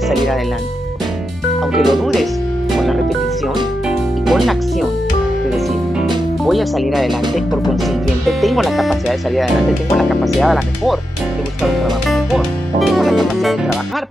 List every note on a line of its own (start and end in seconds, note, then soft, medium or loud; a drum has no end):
0.00 0.12 B1 medium
0.00 0.14 F#3 medium
0.00 0.14 A3 medium
0.00 0.14 D#4 medium
0.00 0.96 B4 medium
0.16 0.55 A#1 medium
0.16 snare medium
0.16 closed hi-hat medium
0.44 open hi-hat soft
0.58 0.97 F#1 medium
0.58 kick soft
0.58 open hi-hat soft
1.00 1.39 F2 medium
1.00 1.26 F#3 medium
1.00 1.26 A3 medium
1.00 1.27 D#4 medium
1.00 snare medium
1.00 closed hi-hat soft
1.29 open hi-hat soft
1.42 2.09 E2 medium
1.42 1.70 B4 loud
1.42 kick soft
1.42 open hi-hat soft
1.71 2.25 E3 medium
1.71 2.25 B3 medium
1.71 2.25 D4 medium
1.71 2.26 G4 medium
1.71 1.85 A4 medium
1.84 2.15 G4 medium
1.84 snare medium
1.84 closed hi-hat medium
2.13 2.20 E2 soft
2.13 3.01 F4 loud
2.13 snare medium
2.13 ride medium
2.28 3.09 B1 medium
2.69 3.35 E3 medium
2.69 3.35 B3 medium
2.69 3.35 D4 medium
2.69 3.36 G4 medium
2.69 snare medium
2.69 closed hi-hat medium
3.01 3.13 E4 medium
3.12 3.93 G1 medium
3.12 3.40 B4 loud
3.12 kick soft
3.12 open hi-hat soft
3.43 3.55 G#4 medium
3.55 3.85 G4 medium
3.55 snare medium
3.55 closed hi-hat soft
3.83 4.23 B3 medium
3.83 4.23 D4 medium
3.83 4.72 F4 medium
3.83 4.23 G4 medium
3.83 open hi-hat soft
3.97 4.78 B1 medium
3.97 kick soft
3.97 open hi-hat soft
4.26 4.38 E3 medium
4.26 4.39 B3 medium
4.26 4.39 D4 medium
4.26 4.39 G4 medium
4.26 snare medium
4.39 snare medium
4.39 closed hi-hat soft
4.68 open hi-hat soft
4.72 4.84 E4 medium
4.81 5.63 A1 medium
4.81 5.12 A4 medium
4.81 kick soft
4.81 open hi-hat soft
5.10 5.56 G4 loud
5.10 kick medium
5.10 ride medium
5.51 5.92 G3 medium
5.51 5.92 C4 medium
5.51 5.93 C#4 medium
5.51 open hi-hat soft
5.56 5.67 F4 medium
5.66 6.47 E2 medium
5.66 5.95 F4 medium
5.66 kick soft
5.66 open hi-hat soft
5.95 6.07 G3 medium
5.95 6.08 C4 medium
5.95 6.08 C#4 medium
5.95 6.36 E4 medium
6.09 snare medium
6.09 closed hi-hat soft
6.38 7.76 D4 medium
6.38 open hi-hat soft
6.51 7.33 D2 medium
6.51 kick soft
6.51 open hi-hat soft
6.94 snare soft
7.09 snare soft
7.23 snare medium
7.36 8.17 A1 medium
7.36 mid tom medium
7.51 mid tom medium
7.65 mid tom medium
7.79 8.06 D3 medium
7.79 8.06 F#3 medium
7.79 8.06 C4 medium
7.79 8.06 F4 medium
7.79 snare soft
8.08 kick medium
8.08 crash medium
8.21 8.62 D2 medium
8.21 kick soft
8.26 8.69 C4 medium
8.63 9.05 F#2 medium
8.63 kick soft
8.63 hi-hat pedal medium
8.63 ride medium
8.68 8.95 D4 medium
8.92 kick medium
8.92 ride soft
9.06 9.48 F2 medium
9.06 kick soft
9.06 ride medium
9.48 9.90 C2 medium
9.48 9.75 D3 medium
9.48 9.75 F#3 medium
9.48 9.75 A3 soft
9.48 9.75 C4 soft
9.48 9.75 C4 medium
9.48 9.75 D4 soft
9.48 9.75 F4 medium
9.48 kick soft
9.48 hi-hat pedal soft
9.48 ride medium
9.76 ride soft
9.90 10.32 D2 medium
9.90 10.56 F#3 medium
9.90 10.56 A3 medium
9.90 10.56 C4 medium
9.90 10.56 D4 medium
9.90 10.56 F4 medium
9.90 kick soft
9.90 ride medium
10.33 10.74 C2 loud
10.33 kick soft
10.33 hi-hat pedal medium
10.33 ride medium
10.62 kick medium
10.62 ride soft
10.75 11.16 F1 medium
10.75 kick soft
10.75 ride medium
11.17 11.59 G1 loud
11.17 11.44 D3 medium
11.17 11.45 F#3 medium
11.17 11.45 C4 medium
11.17 11.45 F4 medium
11.17 kick soft
11.17 hi-hat pedal medium
11.17 ride medium
11.46 ride soft
11.59 12.01 A1 medium
11.59 11.86 D3 medium
11.59 11.86 F#3 medium
11.59 11.87 C4 medium
11.59 11.87 F4 medium
11.59 kick soft
11.59 ride medium
11.64 12.02 C4 medium
11.88 snare soft
12.02 12.44 C2 medium
12.02 12.22 D4 medium
12.02 kick soft
12.02 hi-hat pedal medium
12.02 ride medium
12.30 12.85 D3 medium
12.30 12.85 C4 medium
12.30 12.85 F4 medium
12.30 kick soft
12.30 ride soft
12.44 12.86 F2 medium
12.44 kick soft
12.44 ride medium
12.73 13.27 F#3 medium
12.73 13.27 A3 medium
12.73 13.27 C4 medium
12.73 13.28 D4 medium
12.73 13.27 F4 medium
12.81 12.93 G4 medium
12.87 13.28 F#2 medium
12.87 kick soft
12.87 hi-hat pedal medium
12.87 ride medium
12.92 13.03 F#4 medium
13.02 13.12 D4 medium
13.02 snare soft
13.11 13.25 A3 medium
13.16 snare soft
13.23 13.34 F3 medium
13.29 13.71 A2 medium
13.29 13.43 F#3 medium
13.29 kick soft
13.29 ride medium
13.44 13.52 A3 medium
13.58 13.70 D3 medium
13.58 13.70 F#3 medium
13.58 13.71 C4 medium
13.58 13.71 F4 medium
13.72 13.93 G2 medium
13.72 kick soft
13.72 hi-hat pedal medium
13.72 ride medium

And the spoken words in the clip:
salir adelante. Aunque lo dudes, con la repetición y con la acción de decir, voy a salir adelante, por consiguiente, tengo la capacidad de salir adelante, tengo la capacidad a la mejor de buscar un trabajo mejor, tengo la capacidad de trabajar